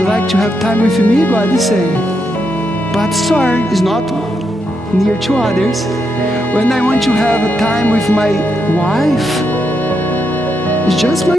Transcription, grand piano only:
X:1
M:3/4
L:1/16
Q:1/4=80
K:C#dor
V:1 name="Grand piano"
f8 d4 | c8- c2 z2 | z2 B2 c4 d4 | e2 f2 e8 |
z2 B2 c4 d4 |]
V:2 name="Grand piano"
F,,2 C,2 [A,Fc]2 A,2 [A,Fc]2 C,2 | C,,2 G,,2 [G,Ed]2 G,2 [G,Ed]2 G,,2 | E,, G, E B B,, G, E B B,, G, E B | C,, G, D c G,, G, D, c G,, G, D, c |
B,,, B, D c F,, B, D c F,, B, D c |]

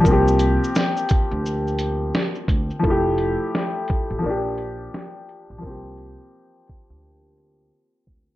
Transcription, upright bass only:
X:1
M:4/4
L:1/16
Q:"Swing 16ths" 1/4=86
K:Cmix
V:1 name="Upright bass" clef=bass
C,,3 z4 D,,4- D,, z2 D,, z | F,,,3 z4 A,,, B,,,4 z3 B,,, | C,,3 z4 D,,4- D,, z2 D,, z |]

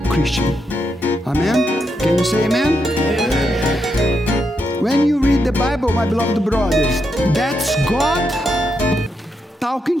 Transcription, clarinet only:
X:1
M:4/4
L:1/16
Q:"Swing" 1/4=185
K:Bbm
V:1 name="Clarinet"
D8- D2 z6 | z2 G4 F2 E2 G4 G2- | G2 B4 c2 B4 B2 B2 | A4 A4 z8 |
z16 | z2 =A4 F3/2 D/2 E2 F4 A2- | =A2 A4 c2 A4 A4 |]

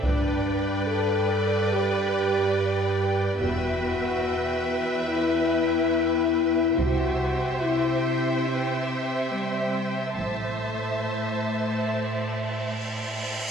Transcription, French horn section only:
X:1
M:12/8
L:1/8
Q:3/8=71
K:G
V:1 name="French horn section"
D3 A3 G6 | F6 E6 | F3 E3 C3 G,3 | A,8- A, z3 |]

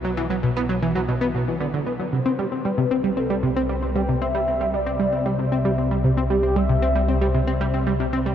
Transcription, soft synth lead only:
X:1
M:4/4
L:1/8
Q:1/4=115
K:Clyd
V:1 name="Soft synth lead"
z8 | c2 B2 A c2 g | e2 d2 c e2 z | G e2 c4 z |]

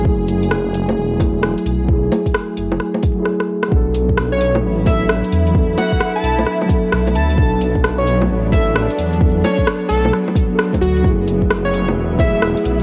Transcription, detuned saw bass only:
X:1
M:4/4
L:1/8
Q:"Swing 16ths" 1/4=131
K:Bdor
V:1 name="Detuned saw bass" clef=bass
F,,,4 E,,,2 z B,,,- | B,,, z2 F,,, z4 | B,,,4 A,,,2 z E,,- | E,, z2 B,,, z2 B,,, D,, |
B,,,4 A,,,2 z E,,- | E,, z2 B,,, z3 D,, | F,,,4 E,,,2 z B,,, |]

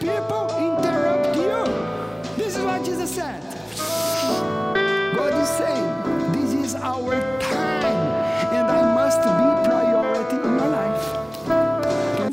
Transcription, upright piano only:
X:1
M:4/4
L:1/8
Q:"Swing" 1/4=137
K:Clyd
V:1 name="Upright piano"
z3 [D,G,CF]3 z [E,A,DG] | z3 [G,CFB]3 z2 | z3 [E,A,DF]3 z2 | z3 [D,G,CE]3 z2 |
z2 [E,A,DF]3 z2 [D,G,CE] | z2 [^D,^G,^C=F] [=D,=G,=CE]2 z2 [E,A,DF] | [K:Dm] z4 [D,G,CE] z [D,G,CF] z |]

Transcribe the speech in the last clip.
people interrupt you. This is what Jesus said. God is saying, This is our time, and I must be priority in your life. Can you